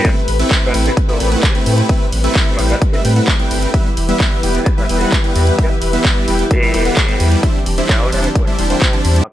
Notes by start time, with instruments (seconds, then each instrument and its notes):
Already playing: string section B4
0.05 string section C3 A3, supersaw synth A3 C4 E4 B4 E5, kick, closed hi-hat
0.28 sub bass A1, open hi-hat
0.39 supersaw synth A3 C4 E4 B4 E5, closed hi-hat
0.51 kick, clap, closed hi-hat
0.74 sub bass A1, supersaw synth A3 C4 E4 B4 G5, open hi-hat
0.86 closed hi-hat
0.97 kick, closed hi-hat
1.09 supersaw synth A3 C4 E4 B4 E5
1.20 sub bass A1, supersaw synth A3 C4 E4 B4 G5, open hi-hat
1.32 supersaw synth A3 C4 E4 B4 F#5, closed hi-hat
1.43 kick, clap, closed hi-hat
1.55 supersaw synth A3 C4 E4 B4 G5, closed hi-hat
1.66 sub bass A2, open hi-hat
1.78 closed hi-hat
1.89 string section G3, supersaw synth A3 C4 E4 B4 E5, kick, closed hi-hat
2.12 sub bass A1, open hi-hat
2.24 supersaw synth A3 C4 E4 B4 E5, closed hi-hat
2.35 kick, clap, closed hi-hat
2.59 sub bass A1, supersaw synth A3 C4 E4 B4 G5, open hi-hat
2.70 closed hi-hat
2.82 kick, closed hi-hat
2.93 supersaw synth A3 C4 E4 B4 E5
3.05 sub bass A2, supersaw synth A3 C4 E4 B4 G5, open hi-hat
3.16 supersaw synth A3 C4 E4 B4 F#5, closed hi-hat
3.28 kick, clap, closed hi-hat
3.39 supersaw synth A3 C4 E4 B4 G5, closed hi-hat
3.51 sub bass G1, open hi-hat
3.63 closed hi-hat
3.74 string section E3 E4 G4 B4, supersaw synth G3 B3 E4 B4 E5, kick, closed hi-hat
3.97 sub bass E1, open hi-hat
4.09 supersaw synth G3 B3 E4 B4 E5, closed hi-hat
4.20 kick, clap, closed hi-hat
4.43 sub bass E1, supersaw synth G3 B3 E4 B4 G5, open hi-hat
4.55 closed hi-hat
4.66 kick, closed hi-hat
4.78 supersaw synth G3 B3 E4 B4 E5
4.89 sub bass E1, supersaw synth G3 B3 E4 B4 G5, open hi-hat
5.01 supersaw synth G3 B3 E4 B4 F#5, closed hi-hat
5.12 kick, clap, closed hi-hat
5.24 supersaw synth G3 B3 E4 B4 G5, closed hi-hat
5.35 sub bass E2, open hi-hat
5.47 closed hi-hat
5.58 supersaw synth G3 B3 E4 B4 E5, kick, closed hi-hat
5.81 sub bass E1, open hi-hat
5.93 supersaw synth G3 B3 E4 B4 E5, closed hi-hat
6.05 kick, clap, closed hi-hat
6.28 sub bass E1, supersaw synth G3 B3 E4 B4 G5, open hi-hat
6.39 closed hi-hat
6.51 kick, closed hi-hat
6.62 supersaw synth G3 B3 E4 B4 E5
6.74 sub bass E1, supersaw synth G3 B3 E4 B4 G5, open hi-hat
6.85 supersaw synth G3 B3 E4 B4 F#5, closed hi-hat
6.97 kick, clap, closed hi-hat
7.08 supersaw synth G3 B3 E4 B4 G5, closed hi-hat
7.20 sub bass E2, open hi-hat
7.32 closed hi-hat
7.43 supersaw synth G3 D4 E4 C5 E5, string section C4 D4, kick, closed hi-hat
7.66 sub bass E1, open hi-hat
7.78 supersaw synth G3 D4 E4 C5 E5, closed hi-hat
7.89 kick, clap, closed hi-hat
8.12 sub bass E1, supersaw synth G3 D4 E4 C5 A5, open hi-hat
8.24 closed hi-hat
8.35 kick, closed hi-hat
8.47 supersaw synth G3 D4 E4 C5 E5
8.59 sub bass E1, supersaw synth G3 D4 E4 C5 A5, open hi-hat
8.70 supersaw synth G3 D4 E4 C5 G5, closed hi-hat
8.82 kick, clap, closed hi-hat
8.93 supersaw synth G3 D4 E4 C5 A5, closed hi-hat
9.05 sub bass E2, open hi-hat
9.16 closed hi-hat